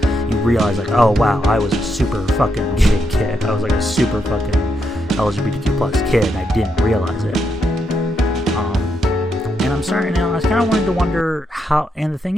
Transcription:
<<
  \new Staff \with { instrumentName = "Upright piano" } { \time 4/4 \key cis \minor \tempo 4 = 107 << { r1 | r1 | r2. r16 gis''16 fis''16 e''16~ | e''16 r2. r8. |
r1 | } \\ { <gis cis' e' gis'>8 <gis cis' e' gis'>8 <gis cis' e' gis'>8 <gis cis' e' gis'>8 <gis cis' e' gis'>8 <gis cis' e' gis'>8 <gis cis' e' gis'>8 <gis cis' e' gis'>8 | <gis bis dis' gis'>8 <gis bis dis' gis'>8 <gis bis dis' gis'>8 <gis bis dis' fis'>8 <gis bis dis' gis'>8 <gis bis dis' gis'>8 <gis bis dis' gis'>8 <gis bis dis' gis'>8 | <gis cis' e' gis'>8 <gis cis' e' gis'>8 <gis cis' e' gis'>8 <gis cis' e' gis'>8 <gis cis' e' gis'>8 <gis cis' e' fis'>8 r4 | <gis b e' gis'>8 <gis b e' gis'>8 <gis b e' gis'>8 <gis b e' gis'>8 <gis b e' gis'>8 <gis b e' gis'>8 <gis b e' gis'>8 <gis b e' gis'>8 |
<a cis' fis' a'>8 <a cis' fis' gis'>8 <a cis' fis' a'>8 <a cis' fis' a'>8 <a cis' fis' a'>8 <a cis' fis' a'>8 <a cis' fis' a'>8 <a cis' fis' a'>8 | } >> }
  \new Staff \with { instrumentName = "Analog synth bass" } { \clef bass \time 4/4 \key cis \minor cis,8. e,8 r16 gis,16 b,16 cis8 gis,,8 fis,,8 g,,8 | gis,,8. bis,,16 dis,8 gis,8 gis,8 dis,8 b,,8 bis,,8 | cis,8. e,16 gis,,8 cis8 cis8 gis,,8 d,8 dis,8 | e,8. gis,16 b,,8 e8 e8 b,,8 e,8 eis,8 |
fis,8. a,16 cis,8 fis8 r16 fis,16 fis,8 fis,,8 g,,8 | }
  \new DrumStaff \with { instrumentName = "Drums" } \drummode { \time 4/4 <bd cymr>8 cymr8 <cymr sn>16 sn16 cymr16 cymr16 <bd cymr>8 <bd cymr>16 sn16 <cymr sn>8 <hho bd cymr>16 cymr16 | <hhp bd cymr>8 cymr8 <cymr sn>16 sn16 <bd cymr>8 cymr8 <bd cymr>8 <cymr sn>8 cymr16 cymr16 | <bd cymr>8 cymr8 <cymr sn>16 sn16 cymr16 cymr16 <bd cymr>8 <bd cymr>16 sn16 <cymr sn>8 <bd cymr>16 cymr16 | <bd cymr>8 cymr8 <cymr sn>16 sn16 <bd cymr>16 cymr16 cymr8 <bd cymr>16 sn16 <cymr sn>8 <hho bd cymr>8 |
<hhp bd cymr>8 cymr8 <cymr sn>16 sn16 cymr16 cymr16 <bd cymr>8 <bd cymr>16 sn16 <cymr sn>8 <bd cymr>8 | }
>>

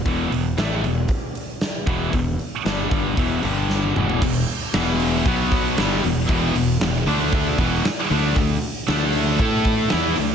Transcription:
<<
  \new Staff \with { instrumentName = "Distorted electric guitar" } { \clef bass \time 4/4 \key e \minor \tempo 4 = 116 <e, b, e>8 <e, b,>8 <a, e a>8 <e, b,>8 r4. <e, b, e>8 | <e, b,>8 r8 <g, d g>8 <g, d g>8 <e, b, e>8 <g, d g>4 <e, b, e>8 | <e, b,>8 r8 <e, b, e>4 <b, fis b>4 <g, d g>8 <e, b,>8 | <e, b, e>8 <e, b,>8 <e, b,>8 <d a d'>4 <e, b, e>8 r8 <d a d'>8 |
<d a>8 r8 <d a d'>4 <a e' a'>4 <e b e'>8 <d a>8 | }
  \new Staff \with { instrumentName = "Distorted electric guitar" } { \clef bass \time 4/4 \key e \minor <e, b, e>8 <e, b,>8 <a, e a>8 <e, b,>8 r4. <e, b, e>8 | <e, b,>8 r8 <g, d g>8 <g, d g>8 <e, b, e>8 <g, d g>4 <e, b, e>8 | <e, b,>8 r8 <e, b, e>4 <b, fis b>4 <g, d g>8 <e, b,>8 | <e, b, e>8 <e, b,>8 <e, b,>8 <d a d'>4 <e, b, e>8 r8 <d a d'>8 |
<d a>8 r8 <d a d'>4 <a e' a'>4 <e b e'>8 <d a>8 | }
  \new Staff \with { instrumentName = "Distorted electric guitar" } { \clef bass \time 4/4 \key e \minor r1 | r1 | <e, b,>8 r8 <e, b, e>4 <b, fis b>4 <g, d g>8 <e, b,>8 | <e, b, e>8 <e, b,>8 <e, b,>8 <d a d'>4 <e, b, e>8 r8 <d a d'>8 |
<d a>8 r8 <d a d'>4 <a e' a'>4 <e b e'>8 <d a>8 | }
  \new Staff \with { instrumentName = "Fingered electric bass" } { \clef bass \time 4/4 \key e \minor e,,8 e,,8 a,,8 e,,8 r4. e,,8 | e,,8 r8 g,,8 g,,8 e,,8 g,,4 e,,8 | e,,8 r8 e,,4 b,,4 g,,8 e,,8 | e,,8 e,,8 e,,8 d,4 e,,8 r8 d,8 |
d,8 r8 d,4 a,4 e,8 d,8 | }
  \new DrumStaff \with { instrumentName = "Drums" } \drummode { \time 4/4 <hho bd>8 hho8 <hho sn>8 hho8 <hho bd>8 hho8 <hho sn>8 <hho bd>8 | <hho bd>8 hho8 <hho sn>8 <hho bd>8 <hho bd>8 hho8 sn16 tommh16 toml16 tomfh16 | <cymc bd>8 hho8 <hho sn>8 hho8 <hho bd>8 <hho bd>8 <hho sn>8 hho8 | <hho bd>8 hho8 <hho sn>8 hho8 <hho bd>8 <hho bd>8 <hho sn>8 hho8 |
<hho bd>8 hho8 <hho sn>8 hho8 <hho bd>8 <hho bd>8 <hho sn>8 hho8 | }
>>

